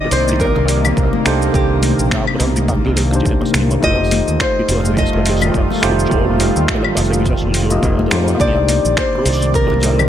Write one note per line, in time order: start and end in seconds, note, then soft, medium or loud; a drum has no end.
0.00 3.79 C3 medium
0.00 3.79 D#3 medium
0.00 1.22 A#3 medium
0.00 3.79 A#3 medium
0.00 1.22 D4 medium
0.00 1.23 D#4 medium
0.00 1.23 G4 medium
0.00 1.24 C5 medium
0.00 1.52 D5 loud
0.11 0.49 C2 medium
0.11 0.41 C5 loud
0.11 open hi-hat medium
0.11 shaker medium
0.27 high conga medium
0.27 shaker soft
0.40 1.26 A#4 medium
0.40 kick loud
0.40 shaker soft
0.56 0.91 C2 loud
0.56 muted conga soft
0.68 open hi-hat medium
0.68 shaker medium
0.85 muted conga medium
0.85 low conga medium
0.85 claves medium
0.85 shaker soft
0.97 1.09 C2 medium
0.97 kick loud
0.97 shaker soft
1.13 high conga loud
1.13 low conga medium
1.25 1.47 C2 medium
1.25 1.51 A#3 medium
1.25 1.51 D4 medium
1.25 1.51 D#4 medium
1.25 1.52 G4 medium
1.25 1.55 A4 medium
1.25 1.52 C5 loud
1.25 finger snap medium
1.25 open hi-hat medium
1.25 shaker medium
1.42 shaker soft
1.52 1.92 C2 loud
1.52 3.08 A#3 medium
1.52 3.09 D4 medium
1.52 3.10 D#4 medium
1.52 3.51 G4 medium
1.52 3.10 G4 medium
1.52 kick loud
1.52 shaker soft
1.57 3.11 C5 medium
1.82 open hi-hat medium
1.82 muted conga medium
1.82 high conga medium
1.82 shaker medium
1.99 2.08 A#1 medium
1.99 low conga medium
1.99 shaker soft
2.11 finger snap medium
2.11 kick loud
2.11 shaker soft
2.27 claves medium
2.40 2.77 C2 medium
2.40 open hi-hat medium
2.40 shaker medium
2.56 high conga medium
2.56 shaker soft
2.68 kick loud
2.68 shaker soft
2.85 3.20 C2 loud
2.97 open hi-hat medium
2.97 shaker medium
3.11 3.79 A#3 medium
3.11 3.79 D4 medium
3.11 3.80 D#4 medium
3.11 3.80 G4 medium
3.11 shaker soft
3.16 3.81 C5 medium
3.25 3.37 C2 medium
3.25 kick loud
3.25 shaker soft
3.41 high conga medium
3.54 3.76 C2 medium
3.54 finger snap medium
3.54 open hi-hat loud
3.54 muted conga medium
3.54 shaker medium
3.70 shaker soft
3.80 4.20 F1 loud
3.80 8.36 D#3 medium
3.80 8.36 G3 medium
3.80 5.79 A3 medium
3.80 8.36 A3 medium
3.80 5.79 D#4 medium
3.80 8.36 F4 loud
3.80 5.80 F4 medium
3.80 5.80 G4 medium
3.80 4.41 D#5 loud
3.80 kick medium
3.80 shaker soft
3.85 5.81 C5 medium
4.11 open hi-hat medium
4.11 muted conga soft
4.11 high conga medium
4.11 shaker medium
4.27 4.36 D#2 medium
4.27 low conga medium
4.27 shaker soft
4.40 4.94 C5 loud
4.40 finger snap medium
4.40 kick loud
4.40 shaker soft
4.68 5.06 F1 medium
4.68 open hi-hat medium
4.68 shaker medium
4.85 high conga medium
4.85 shaker soft
4.97 7.79 D#5 medium
4.97 kick loud
4.97 shaker soft
5.13 5.49 F1 loud
5.13 muted conga soft
5.26 open hi-hat medium
5.26 shaker medium
5.41 muted conga medium
5.41 low conga medium
5.41 claves medium
5.41 shaker soft
5.54 5.66 F1 medium
5.54 kick loud
5.54 shaker soft
5.71 high conga medium
5.71 low conga medium
5.82 6.04 F1 medium
5.82 6.08 A3 loud
5.82 6.08 D#4 medium
5.82 6.08 F4 medium
5.82 6.09 G4 medium
5.82 6.09 C5 loud
5.82 finger snap medium
5.82 open hi-hat medium
5.82 shaker medium
5.99 shaker soft
6.09 6.49 F1 medium
6.09 7.65 A3 medium
6.09 7.66 D#4 medium
6.09 7.66 F4 medium
6.09 7.67 G4 medium
6.09 kick loud
6.09 shaker soft
6.14 7.68 C5 medium
6.40 open hi-hat medium
6.40 muted conga medium
6.40 high conga medium
6.40 shaker medium
6.56 6.65 D#2 medium
6.56 low conga medium
6.56 shaker soft
6.68 finger snap medium
6.68 kick loud
6.68 shaker soft
6.84 claves medium
6.97 7.34 F1 medium
6.97 open hi-hat medium
6.97 muted conga medium
6.97 shaker medium
7.13 high conga medium
7.13 shaker soft
7.26 kick loud
7.26 shaker soft
7.41 7.77 F1 medium
7.54 open hi-hat medium
7.54 shaker medium
7.69 8.08 A3 medium
7.69 8.08 D#4 medium
7.69 8.08 F4 medium
7.69 8.09 G4 medium
7.69 8.09 D#5 medium
7.69 muted conga medium
7.69 shaker soft
7.83 8.04 F1 loud
7.83 kick loud
7.83 shaker soft
7.99 high conga medium
8.10 8.33 F2 medium
8.10 8.36 A3 medium
8.10 8.37 D#4 medium
8.10 8.37 F4 medium
8.10 8.37 G4 medium
8.10 8.38 C5 medium
8.10 finger snap medium
8.10 open hi-hat medium
8.10 muted conga medium
8.10 shaker medium
8.28 shaker soft
8.38 8.77 C2 medium
8.38 10.08 C3 medium
8.38 10.08 D#3 medium
8.38 10.08 A#3 medium
8.38 10.08 D4 medium
8.38 10.08 D#4 medium
8.38 10.08 G4 medium
8.38 10.08 D5 medium
8.38 8.98 D5 loud
8.38 kick loud
8.38 shaker soft
8.42 10.08 C5 medium
8.69 open hi-hat medium
8.69 muted conga soft
8.69 high conga medium
8.69 shaker medium
8.84 8.93 A#1 medium
8.84 low conga medium
8.84 shaker soft
8.97 9.56 C5 loud
8.97 finger snap medium
8.97 kick loud
8.97 shaker soft
9.25 9.63 C2 medium
9.25 open hi-hat medium
9.25 shaker medium
9.42 high conga medium
9.42 shaker soft
9.54 10.08 A#4 loud
9.54 kick loud
9.54 shaker soft
9.70 10.06 C2 medium
9.70 muted conga soft
9.83 open hi-hat medium
9.83 shaker medium
9.99 muted conga medium
9.99 low conga loud
9.99 claves medium
9.99 shaker soft